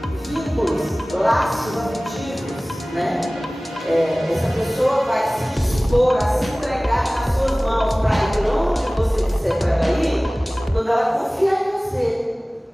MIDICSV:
0, 0, Header, 1, 9, 480
1, 0, Start_track
1, 0, Key_signature, -6, "minor"
1, 0, Tempo, 425532
1, 519, Time_signature, 4, 2, 24, 8
1, 12177, End_track
2, 0, Start_track
2, 0, Title_t, "Supersaw synth"
2, 0, Program_c, 0, 81
2, 0, Note_on_c, 0, 51, 76
2, 0, Note_on_c, 0, 63, 67
2, 0, Note_on_c, 0, 66, 70
2, 0, Note_on_c, 0, 70, 81
2, 2400, Note_off_c, 0, 51, 0
2, 2400, Note_off_c, 0, 63, 0
2, 2400, Note_off_c, 0, 66, 0
2, 2400, Note_off_c, 0, 70, 0
2, 2437, Note_on_c, 0, 65, 74
2, 2438, Note_on_c, 0, 53, 76
2, 2438, Note_on_c, 0, 68, 69
2, 2438, Note_on_c, 0, 71, 85
2, 6240, Note_off_c, 0, 53, 0
2, 6240, Note_off_c, 0, 65, 0
2, 6240, Note_off_c, 0, 68, 0
2, 6240, Note_off_c, 0, 71, 0
2, 6277, Note_on_c, 0, 63, 78
2, 6277, Note_on_c, 0, 70, 89
2, 6278, Note_on_c, 0, 66, 69
2, 10079, Note_off_c, 0, 63, 0
2, 10079, Note_off_c, 0, 70, 0
2, 10080, Note_off_c, 0, 66, 0
2, 10117, Note_on_c, 0, 65, 80
2, 10117, Note_on_c, 0, 68, 73
2, 10118, Note_on_c, 0, 71, 91
2, 12177, Note_off_c, 0, 65, 0
2, 12177, Note_off_c, 0, 68, 0
2, 12177, Note_off_c, 0, 71, 0
2, 12177, End_track
3, 0, Start_track
3, 0, Title_t, "Ambient pad"
3, 0, Program_c, 1, 92
3, 0, Note_on_c, 1, 63, 71
3, 0, Note_on_c, 1, 77, 69
3, 0, Note_on_c, 1, 82, 72
3, 2438, Note_on_c, 1, 65, 72
3, 2814, Note_on_c, 1, 60, 71
3, 3322, Note_off_c, 1, 63, 0
3, 3932, Note_off_c, 1, 82, 0
3, 4358, Note_off_c, 1, 60, 0
3, 4358, Note_off_c, 1, 65, 0
3, 4358, Note_off_c, 1, 77, 0
3, 12177, End_track
4, 0, Start_track
4, 0, Title_t, "Felt piano"
4, 0, Program_c, 2, 0
4, 37, Note_on_c, 2, 63, 65
4, 123, Note_off_c, 2, 63, 0
4, 161, Note_on_c, 2, 70, 87
4, 242, Note_off_c, 2, 70, 0
4, 277, Note_on_c, 2, 63, 59
4, 363, Note_off_c, 2, 63, 0
4, 401, Note_on_c, 2, 63, 61
4, 481, Note_off_c, 2, 63, 0
4, 517, Note_on_c, 2, 75, 93
4, 603, Note_off_c, 2, 75, 0
4, 642, Note_on_c, 2, 63, 63
4, 722, Note_off_c, 2, 63, 0
4, 758, Note_on_c, 2, 63, 64
4, 844, Note_off_c, 2, 63, 0
4, 881, Note_on_c, 2, 75, 85
4, 962, Note_off_c, 2, 75, 0
4, 998, Note_on_c, 2, 63, 61
4, 1084, Note_off_c, 2, 63, 0
4, 1122, Note_on_c, 2, 63, 60
4, 1202, Note_off_c, 2, 63, 0
4, 1238, Note_on_c, 2, 75, 88
4, 1323, Note_off_c, 2, 75, 0
4, 1362, Note_on_c, 2, 63, 61
4, 1442, Note_off_c, 2, 63, 0
4, 1477, Note_on_c, 2, 63, 61
4, 1563, Note_off_c, 2, 63, 0
4, 1601, Note_on_c, 2, 70, 85
4, 1682, Note_off_c, 2, 70, 0
4, 1717, Note_on_c, 2, 63, 61
4, 1803, Note_off_c, 2, 63, 0
4, 1841, Note_on_c, 2, 63, 62
4, 1922, Note_off_c, 2, 63, 0
4, 1957, Note_on_c, 2, 63, 65
4, 2043, Note_off_c, 2, 63, 0
4, 2081, Note_on_c, 2, 74, 84
4, 2162, Note_off_c, 2, 74, 0
4, 2197, Note_on_c, 2, 63, 64
4, 2283, Note_off_c, 2, 63, 0
4, 2322, Note_on_c, 2, 63, 64
4, 2402, Note_off_c, 2, 63, 0
4, 2438, Note_on_c, 2, 77, 90
4, 2523, Note_off_c, 2, 77, 0
4, 2562, Note_on_c, 2, 65, 59
4, 2642, Note_off_c, 2, 65, 0
4, 2678, Note_on_c, 2, 65, 59
4, 2763, Note_off_c, 2, 65, 0
4, 2801, Note_on_c, 2, 77, 81
4, 2881, Note_off_c, 2, 77, 0
4, 2918, Note_on_c, 2, 65, 58
4, 3004, Note_off_c, 2, 65, 0
4, 3042, Note_on_c, 2, 65, 55
4, 3122, Note_off_c, 2, 65, 0
4, 3158, Note_on_c, 2, 77, 84
4, 3244, Note_off_c, 2, 77, 0
4, 3282, Note_on_c, 2, 65, 59
4, 3362, Note_off_c, 2, 65, 0
4, 3397, Note_on_c, 2, 77, 92
4, 3483, Note_off_c, 2, 77, 0
4, 3522, Note_on_c, 2, 65, 60
4, 3602, Note_off_c, 2, 65, 0
4, 3638, Note_on_c, 2, 65, 61
4, 3723, Note_off_c, 2, 65, 0
4, 3761, Note_on_c, 2, 77, 89
4, 3842, Note_off_c, 2, 77, 0
4, 3877, Note_on_c, 2, 65, 62
4, 3963, Note_off_c, 2, 65, 0
4, 4002, Note_on_c, 2, 65, 58
4, 4082, Note_off_c, 2, 65, 0
4, 4118, Note_on_c, 2, 77, 85
4, 4204, Note_off_c, 2, 77, 0
4, 4242, Note_on_c, 2, 65, 61
4, 4322, Note_off_c, 2, 65, 0
4, 12177, End_track
5, 0, Start_track
5, 0, Title_t, "Wobble bass"
5, 0, Program_c, 3, 39
5, 6278, Note_on_c, 3, 27, 92
5, 6622, Note_off_c, 3, 27, 0
5, 6643, Note_on_c, 3, 27, 94
5, 6740, Note_off_c, 3, 27, 0
5, 7719, Note_on_c, 3, 34, 98
5, 8180, Note_off_c, 3, 34, 0
5, 9043, Note_on_c, 3, 34, 98
5, 9380, Note_off_c, 3, 34, 0
5, 9879, Note_on_c, 3, 34, 99
5, 10100, Note_off_c, 3, 34, 0
5, 10118, Note_on_c, 3, 29, 89
5, 10463, Note_off_c, 3, 29, 0
5, 10482, Note_on_c, 3, 29, 95
5, 10580, Note_off_c, 3, 29, 0
5, 11558, Note_on_c, 3, 35, 99
5, 12020, Note_off_c, 3, 35, 0
5, 12177, End_track
6, 0, Start_track
6, 0, Title_t, "Wobble bass"
6, 0, Program_c, 4, 39
6, 6998, Note_on_c, 4, 34, 100
6, 7700, Note_off_c, 4, 34, 0
6, 8198, Note_on_c, 4, 27, 95
6, 8660, Note_off_c, 4, 27, 0
6, 8679, Note_on_c, 4, 30, 93
6, 9023, Note_off_c, 4, 30, 0
6, 9399, Note_on_c, 4, 27, 102
6, 9860, Note_off_c, 4, 27, 0
6, 10838, Note_on_c, 4, 35, 102
6, 11540, Note_off_c, 4, 35, 0
6, 12038, Note_on_c, 4, 29, 94
6, 12177, Note_off_c, 4, 29, 0
6, 12177, End_track
7, 0, Start_track
7, 0, Title_t, "Impact"
7, 0, Program_c, 5, 103
7, 6278, Note_on_c, 5, 60, 78
7, 8198, Note_off_c, 5, 60, 0
7, 12177, End_track
8, 0, Start_track
8, 0, Title_t, "Riser"
8, 0, Program_c, 6, 103
8, 0, Note_on_c, 6, 60, 70
8, 4358, Note_off_c, 6, 60, 0
8, 12177, End_track
9, 0, Start_track
9, 0, Title_t, "Drums"
9, 38, Note_on_c, 9, 36, 91
9, 39, Note_on_c, 9, 77, 47
9, 151, Note_off_c, 9, 36, 0
9, 151, Note_off_c, 9, 77, 0
9, 278, Note_on_c, 9, 42, 74
9, 391, Note_off_c, 9, 42, 0
9, 403, Note_on_c, 9, 77, 50
9, 515, Note_off_c, 9, 77, 0
9, 518, Note_on_c, 9, 36, 92
9, 631, Note_off_c, 9, 36, 0
9, 759, Note_on_c, 9, 42, 76
9, 759, Note_on_c, 9, 77, 54
9, 871, Note_off_c, 9, 42, 0
9, 871, Note_off_c, 9, 77, 0
9, 883, Note_on_c, 9, 42, 38
9, 996, Note_off_c, 9, 42, 0
9, 998, Note_on_c, 9, 36, 91
9, 1111, Note_off_c, 9, 36, 0
9, 1123, Note_on_c, 9, 77, 49
9, 1235, Note_off_c, 9, 77, 0
9, 1239, Note_on_c, 9, 42, 79
9, 1351, Note_off_c, 9, 42, 0
9, 1478, Note_on_c, 9, 36, 97
9, 1591, Note_off_c, 9, 36, 0
9, 1602, Note_on_c, 9, 77, 71
9, 1715, Note_off_c, 9, 77, 0
9, 1718, Note_on_c, 9, 42, 80
9, 1831, Note_off_c, 9, 42, 0
9, 1958, Note_on_c, 9, 36, 93
9, 2071, Note_off_c, 9, 36, 0
9, 2198, Note_on_c, 9, 42, 80
9, 2311, Note_off_c, 9, 42, 0
9, 2322, Note_on_c, 9, 77, 48
9, 2435, Note_off_c, 9, 77, 0
9, 2438, Note_on_c, 9, 36, 102
9, 2551, Note_off_c, 9, 36, 0
9, 2678, Note_on_c, 9, 42, 77
9, 2791, Note_off_c, 9, 42, 0
9, 2803, Note_on_c, 9, 42, 39
9, 2915, Note_off_c, 9, 42, 0
9, 2918, Note_on_c, 9, 36, 102
9, 3031, Note_off_c, 9, 36, 0
9, 3043, Note_on_c, 9, 77, 52
9, 3156, Note_off_c, 9, 77, 0
9, 3159, Note_on_c, 9, 42, 79
9, 3272, Note_off_c, 9, 42, 0
9, 3398, Note_on_c, 9, 36, 98
9, 3511, Note_off_c, 9, 36, 0
9, 3639, Note_on_c, 9, 42, 85
9, 3751, Note_off_c, 9, 42, 0
9, 3878, Note_on_c, 9, 36, 103
9, 3879, Note_on_c, 9, 77, 50
9, 3991, Note_off_c, 9, 36, 0
9, 3992, Note_off_c, 9, 77, 0
9, 4119, Note_on_c, 9, 42, 81
9, 4231, Note_off_c, 9, 42, 0
9, 4243, Note_on_c, 9, 77, 50
9, 4356, Note_off_c, 9, 77, 0
9, 6278, Note_on_c, 9, 36, 126
9, 6279, Note_on_c, 9, 49, 100
9, 6391, Note_off_c, 9, 36, 0
9, 6391, Note_off_c, 9, 49, 0
9, 6519, Note_on_c, 9, 42, 81
9, 6632, Note_off_c, 9, 42, 0
9, 6643, Note_on_c, 9, 42, 39
9, 6756, Note_off_c, 9, 42, 0
9, 6883, Note_on_c, 9, 77, 54
9, 6996, Note_off_c, 9, 77, 0
9, 6998, Note_on_c, 9, 36, 112
9, 6999, Note_on_c, 9, 42, 83
9, 7111, Note_off_c, 9, 36, 0
9, 7112, Note_off_c, 9, 42, 0
9, 7239, Note_on_c, 9, 38, 115
9, 7352, Note_off_c, 9, 38, 0
9, 7479, Note_on_c, 9, 42, 84
9, 7592, Note_off_c, 9, 42, 0
9, 7719, Note_on_c, 9, 77, 49
9, 7832, Note_off_c, 9, 77, 0
9, 7843, Note_on_c, 9, 36, 62
9, 7955, Note_off_c, 9, 36, 0
9, 7959, Note_on_c, 9, 46, 98
9, 8072, Note_off_c, 9, 46, 0
9, 8083, Note_on_c, 9, 77, 53
9, 8196, Note_off_c, 9, 77, 0
9, 8199, Note_on_c, 9, 36, 118
9, 8311, Note_off_c, 9, 36, 0
9, 8439, Note_on_c, 9, 42, 83
9, 8439, Note_on_c, 9, 77, 60
9, 8552, Note_off_c, 9, 42, 0
9, 8552, Note_off_c, 9, 77, 0
9, 8563, Note_on_c, 9, 42, 38
9, 8676, Note_off_c, 9, 42, 0
9, 8803, Note_on_c, 9, 77, 55
9, 8916, Note_off_c, 9, 77, 0
9, 8919, Note_on_c, 9, 36, 66
9, 8919, Note_on_c, 9, 42, 85
9, 9031, Note_off_c, 9, 36, 0
9, 9032, Note_off_c, 9, 42, 0
9, 9159, Note_on_c, 9, 38, 117
9, 9272, Note_off_c, 9, 38, 0
9, 9283, Note_on_c, 9, 77, 77
9, 9396, Note_off_c, 9, 77, 0
9, 9399, Note_on_c, 9, 42, 90
9, 9512, Note_off_c, 9, 42, 0
9, 9523, Note_on_c, 9, 38, 36
9, 9636, Note_off_c, 9, 38, 0
9, 9879, Note_on_c, 9, 46, 92
9, 9992, Note_off_c, 9, 46, 0
9, 10003, Note_on_c, 9, 77, 51
9, 10116, Note_off_c, 9, 77, 0
9, 10118, Note_on_c, 9, 36, 124
9, 10231, Note_off_c, 9, 36, 0
9, 10359, Note_on_c, 9, 42, 78
9, 10472, Note_off_c, 9, 42, 0
9, 10483, Note_on_c, 9, 42, 39
9, 10596, Note_off_c, 9, 42, 0
9, 10723, Note_on_c, 9, 77, 53
9, 10836, Note_off_c, 9, 77, 0
9, 10838, Note_on_c, 9, 36, 112
9, 10839, Note_on_c, 9, 42, 83
9, 10951, Note_off_c, 9, 36, 0
9, 10952, Note_off_c, 9, 42, 0
9, 11079, Note_on_c, 9, 38, 124
9, 11192, Note_off_c, 9, 38, 0
9, 11319, Note_on_c, 9, 42, 82
9, 11432, Note_off_c, 9, 42, 0
9, 11560, Note_on_c, 9, 77, 50
9, 11672, Note_off_c, 9, 77, 0
9, 11683, Note_on_c, 9, 36, 65
9, 11795, Note_off_c, 9, 36, 0
9, 11799, Note_on_c, 9, 46, 88
9, 11912, Note_off_c, 9, 46, 0
9, 11924, Note_on_c, 9, 77, 51
9, 12036, Note_off_c, 9, 77, 0
9, 12039, Note_on_c, 9, 36, 127
9, 12151, Note_off_c, 9, 36, 0
9, 12177, End_track
0, 0, End_of_file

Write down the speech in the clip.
vínculos, laços afetivos, né? É, essa pessoa vai se dispor a se entregar nas suas mãos para ir onde você disser para ela ir, quando ela confiar em você.